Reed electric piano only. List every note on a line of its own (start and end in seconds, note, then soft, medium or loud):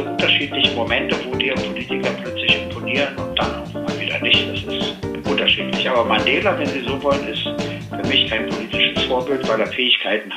0.06 0.34 D4 medium
0.06 0.34 F4 medium
0.06 0.35 A4 medium
0.06 0.35 F5 medium
0.51 0.59 D4 medium
0.51 0.59 F4 medium
0.51 0.59 A4 medium
0.51 0.60 F5 medium
0.63 0.85 A#3 medium
0.63 0.85 D4 medium
0.63 0.85 G4 medium
0.63 0.85 D5 medium
0.98 1.20 A#3 medium
0.98 1.20 D4 medium
0.98 1.20 G4 medium
0.98 1.20 D5 medium
1.32 1.47 A#3 medium
1.32 1.47 D4 medium
1.32 1.47 G4 medium
1.32 1.47 A4 medium
1.55 1.77 G3 medium
1.55 1.77 C4 medium
1.55 1.77 E4 medium
1.55 1.78 C5 medium
1.89 2.19 G3 medium
1.89 2.19 C4 medium
1.89 2.02 E4 medium
1.89 2.03 G4 medium
2.03 2.25 D5 medium
2.25 2.70 E4 medium
2.25 2.48 C5 medium
2.48 2.70 A3 medium
2.48 2.70 C4 medium
2.48 2.70 F4 medium
2.48 2.70 C5 medium
2.82 3.04 A3 medium
2.82 3.04 C4 medium
2.82 3.05 F4 medium
2.82 3.05 C5 medium
3.17 3.32 A3 medium
3.17 3.32 C4 medium
3.17 3.32 F4 medium
3.17 3.33 C5 medium
3.41 3.62 A3 medium
3.41 3.63 D4 medium
3.41 3.63 F4 medium
3.41 3.63 D5 medium
3.75 4.04 A3 medium
3.75 4.04 D4 medium
3.75 4.04 F4 medium
3.75 4.05 D5 medium
4.21 4.29 A3 medium
4.21 4.29 D4 medium
4.21 4.30 F4 medium
4.21 4.30 D5 medium
4.32 4.55 A#3 medium
4.32 4.55 D4 medium
4.32 4.55 G4 medium
4.32 4.55 D5 medium
4.67 4.89 A#3 medium
4.67 4.90 D4 medium
4.67 4.90 G4 medium
4.67 4.90 D5 medium
5.03 5.17 A#3 medium
5.03 5.17 D4 medium
5.03 5.17 G4 medium
5.03 5.18 A#4 medium
5.25 5.47 G3 medium
5.25 5.47 C4 medium
5.25 5.48 E4 medium
5.25 5.48 C5 medium
5.59 5.89 G3 medium
5.59 5.89 C4 medium
5.59 5.89 E4 medium
5.59 5.89 D5 medium
6.05 6.13 G3 medium
6.05 6.14 C4 medium
6.05 6.14 E4 medium
6.05 6.14 C5 medium
6.17 6.39 A3 medium
6.17 6.39 C4 medium
6.17 6.40 F4 medium
6.17 6.40 C5 medium
6.51 6.74 A3 medium
6.51 6.74 C4 medium
6.51 6.74 F4 medium
6.51 6.74 C5 medium
6.86 7.01 A3 medium
6.86 7.02 C4 medium
6.86 7.02 F4 medium
6.86 7.02 A4 medium
7.10 7.32 A3 medium
7.10 7.32 D4 medium
7.10 7.32 F4 medium
7.10 7.33 D5 medium
7.45 7.74 A3 medium
7.45 7.74 D4 medium
7.45 7.75 F4 medium
7.45 7.75 D5 medium
7.91 7.99 A3 medium
7.91 7.99 D4 medium
7.91 8.00 F4 medium
7.91 8.00 F5 medium
8.03 8.25 A#3 medium
8.03 8.25 D4 medium
8.03 8.25 G4 medium
8.03 8.25 D5 medium
8.38 8.59 A#3 medium
8.38 8.60 D4 medium
8.38 8.60 G4 medium
8.38 8.60 D5 medium
8.73 8.87 A#3 medium
8.73 8.87 D4 medium
8.73 8.88 G4 medium
8.73 8.88 D5 medium
8.96 9.17 C4 medium
8.96 9.17 E4 medium
8.96 9.17 G4 medium
8.96 9.18 E5 medium
9.30 9.59 C4 medium
9.30 9.59 E4 medium
9.30 9.59 G4 medium
9.30 9.60 E5 medium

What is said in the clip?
unterschiedliche Momente, wo dir Politiker plötzlich imponieren und dann auch mal wieder nicht. Das ist unterschiedlich. Aber Mandela, wenn Sie so wollen, ist für mich ein politisches Vorbild, weil er Fähigkeiten